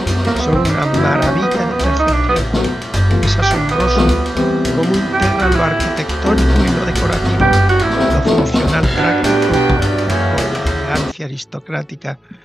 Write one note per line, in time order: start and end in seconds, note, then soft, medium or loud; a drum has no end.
0.00 0.57 D3 medium
0.00 0.57 F#3 soft
0.00 0.57 G3 medium
0.00 0.58 B3 medium
0.00 0.58 F#4 medium
0.06 0.34 F#2 medium
0.06 hi-hat pedal medium
0.06 ride medium
0.16 snare soft
0.25 0.41 A#3 medium
0.25 snare soft
0.25 ride medium
0.34 0.63 D2 medium
0.34 ride medium
0.40 0.54 B3 medium
0.53 0.71 C4 medium
0.53 kick medium
0.64 0.80 G2 loud
0.64 hi-hat pedal medium
0.64 ride medium
0.69 0.86 D4 medium
0.81 1.00 D#4 medium
0.81 muted upright bass stroke soft
0.81 ride soft
0.92 1.09 F#2 medium
0.92 1.71 E3 medium
0.92 1.71 F#3 medium
0.92 1.72 A#3 medium
0.92 1.72 C#4 medium
0.92 1.72 F#4 medium
0.92 ride medium
0.98 1.13 E4 medium
1.11 1.29 D#4 medium
1.11 muted upright bass stroke soft
1.22 1.50 E2 loud
1.22 hi-hat pedal medium
1.22 ride medium
1.27 1.42 C#4 medium
1.42 1.57 B3 medium
1.51 1.78 D#2 medium
1.51 ride medium
1.55 1.72 A#3 medium
1.71 1.85 B3 medium
1.79 2.07 C#2 loud
1.79 hi-hat pedal soft
1.79 ride medium
1.84 1.98 C#4 medium
1.99 2.14 D#4 loud
2.08 2.35 B1 medium
2.08 ride medium
2.13 2.27 D4 medium
2.29 2.34 B3 medium
2.36 2.64 A1 loud
2.36 hi-hat pedal medium
2.36 ride medium
2.53 2.64 D3 medium
2.53 2.64 F#3 medium
2.53 2.64 A3 medium
2.53 2.64 B3 medium
2.53 2.64 F#4 medium
2.53 snare medium
2.64 2.93 E1 medium
2.64 ride medium
2.81 ride medium
2.94 3.21 F#1 loud
2.94 hi-hat pedal medium
2.94 ride medium
3.10 3.20 E3 medium
3.10 3.20 G3 medium
3.10 3.21 A3 medium
3.10 3.21 B3 medium
3.10 3.21 F4 medium
3.10 ride soft
3.22 3.49 G1 medium
3.22 ride medium
3.42 3.56 G4 loud
3.50 3.78 A1 medium
3.50 hi-hat pedal medium
3.50 ride medium
3.55 3.70 D4 medium
3.69 4.34 B3 loud
3.69 ride medium
3.79 4.07 B1 medium
3.79 ride medium
3.95 4.06 E3 medium
3.95 4.06 G3 medium
3.95 4.07 A3 medium
3.95 4.07 B3 medium
3.95 4.07 F4 medium
3.95 snare medium
4.07 4.34 D2 loud
4.07 hi-hat pedal medium
4.07 ride medium
4.26 ride medium
4.35 4.63 E2 medium
4.35 6.07 C3 medium
4.35 5.15 E3 medium
4.35 5.15 G3 medium
4.35 5.50 G3 medium
4.35 5.15 B3 medium
4.35 5.15 C4 medium
4.35 5.50 E4 medium
4.35 5.16 G4 medium
4.35 ride medium
4.65 4.92 B2 medium
4.65 hi-hat pedal medium
4.65 ride medium
4.83 ride medium
4.94 5.21 F#2 medium
4.94 ride medium
5.13 5.38 G4 loud
5.21 5.31 G2 loud
5.21 hi-hat pedal medium
5.21 ride medium
5.31 5.40 E2 medium
5.39 5.50 C2 medium
5.39 5.56 F#4 loud
5.39 ride soft
5.51 5.78 A2 medium
5.51 6.64 A3 medium
5.51 6.08 B3 medium
5.51 6.07 G4 medium
5.51 ride medium
5.55 5.98 E4 loud
5.79 6.07 E2 loud
5.79 hi-hat pedal medium
5.79 ride medium
5.97 ride medium
6.08 6.36 D2 medium
6.08 7.78 D3 medium
6.08 6.64 C4 medium
6.08 7.78 F#4 medium
6.08 ride medium
6.24 6.35 F#3 medium
6.24 6.35 A3 medium
6.24 6.35 C4 medium
6.24 6.36 D4 medium
6.24 6.36 A4 medium
6.24 ride medium
6.36 6.64 C2 loud
6.36 hi-hat pedal medium
6.36 ride medium
6.47 snare soft
6.56 snare medium
6.56 ride medium
6.64 6.92 B1 loud
6.64 8.35 G3 medium
6.64 7.78 B3 medium
6.64 ride medium
6.93 7.02 A1 loud
6.93 hi-hat pedal medium
6.93 ride medium
7.02 7.11 G1 medium
7.12 7.21 F#1 medium
7.12 ride medium
7.22 7.50 G1 medium
7.22 snare soft
7.40 7.50 G3 medium
7.40 7.50 B3 medium
7.40 7.51 D4 medium
7.40 7.50 F#4 medium
7.40 7.67 G4 loud
7.40 7.51 B4 medium
7.40 kick medium
7.51 7.79 F#1 loud
7.51 hi-hat pedal medium
7.51 ride medium
7.69 7.84 F#4 loud
7.69 ride medium
7.79 8.07 A1 loud
7.79 8.36 C3 medium
7.79 8.36 A3 medium
7.79 8.93 E4 medium
7.79 8.27 E4 loud
7.79 ride medium
7.90 snare soft
7.96 8.07 A3 medium
7.96 8.07 C4 medium
7.96 8.07 E4 medium
7.96 8.08 G4 medium
7.96 8.08 C5 medium
7.96 snare medium
8.08 8.18 C2 loud
8.08 hi-hat pedal medium
8.18 8.27 A1 medium
8.25 8.36 G1 medium
8.25 8.35 A3 medium
8.25 8.36 D4 medium
8.25 8.36 E4 medium
8.25 8.36 F#4 medium
8.25 8.36 A4 medium
8.25 snare medium
8.36 8.64 D2 medium
8.36 8.93 D3 medium
8.36 8.93 F#3 medium
8.36 8.93 C4 medium
8.36 mid tom medium
8.54 snare medium
8.66 8.81 E2 loud
8.66 snare medium
8.66 hi-hat pedal medium
8.83 muted upright bass stroke soft
8.83 kick medium
8.83 crash medium
8.94 9.22 G2 medium
8.94 10.07 D3 medium
8.94 10.08 G3 medium
8.94 9.20 B3 medium
8.94 10.07 B3 medium
8.94 9.21 D4 medium
8.94 9.22 D4 loud
8.94 10.07 F#4 medium
8.94 9.21 F#4 medium
8.94 9.22 G4 medium
8.94 9.22 B4 medium
8.94 9.22 F#5 loud
9.22 9.50 A2 loud
9.22 9.48 B3 loud
9.22 9.48 D4 loud
9.22 9.50 D4 medium
9.22 9.49 F#4 medium
9.22 9.48 G4 medium
9.22 9.50 B4 loud
9.22 9.50 G5 loud
9.22 hi-hat pedal medium
9.22 ride medium
9.42 ride medium
9.49 9.78 B2 medium
9.49 9.76 B3 medium
9.49 9.76 D4 medium
9.49 9.79 D4 medium
9.49 9.78 F#4 medium
9.49 9.77 G4 medium
9.49 9.79 B4 medium
9.49 9.79 G5 loud
9.53 ride medium
9.70 kick medium
9.77 10.07 G2 loud
9.77 10.07 F#3 medium
9.77 10.07 B3 medium
9.77 10.09 B3 medium
9.77 10.07 D4 medium
9.77 10.08 F#4 medium
9.77 10.09 G4 medium
9.77 10.09 D5 medium
9.82 hi-hat pedal medium
9.82 ride medium
9.98 ride medium
10.06 10.36 F#2 loud
10.06 11.12 C#3 medium
10.06 10.50 E3 medium
10.06 11.12 F#3 medium
10.06 10.50 A#3 medium
10.06 11.12 A#3 medium
10.06 10.51 A#3 medium
10.06 10.50 C#4 medium
10.06 11.12 E4 medium
10.06 10.51 E4 medium
10.06 10.51 F#4 medium
10.06 10.51 C#5 medium
10.06 ride medium
10.36 10.64 E2 loud
10.36 hi-hat pedal medium
10.36 ride medium
10.55 ride medium
10.65 10.93 D#2 medium
10.65 ride medium
10.94 11.12 C#2 loud
10.94 snare soft
10.94 hi-hat pedal medium
10.94 ride medium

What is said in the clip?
Son una maravilla de perfección. Es asombroso cómo integra lo arquitectónico y lo decorativo, lo funcional práctico, con la elegancia aristocrática